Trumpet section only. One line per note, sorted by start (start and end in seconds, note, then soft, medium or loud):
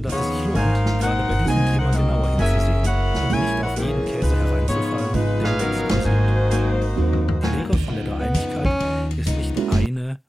0.55 0.75 F#4 medium
0.55 0.75 A#4 medium
0.55 0.75 C5 medium
0.55 0.75 G#5 medium
2.38 2.59 F#4 medium
2.38 2.59 A#4 medium
2.38 2.59 E5 medium
2.38 2.59 G#5 medium
5.43 6.02 D#4 medium
5.43 6.02 B4 medium
5.43 6.02 C#5 medium
5.43 6.02 F5 loud
6.04 6.49 F#4 medium
6.04 6.49 A#4 medium
6.04 6.49 C5 medium
6.04 6.49 G#5 medium
6.50 6.71 F#4 medium
6.50 6.71 A#4 medium
6.50 6.71 C5 medium
6.50 6.71 G#5 medium
7.41 7.62 F#4 medium
7.41 7.62 A#4 medium
7.41 7.62 C5 medium
7.41 7.62 G#5 medium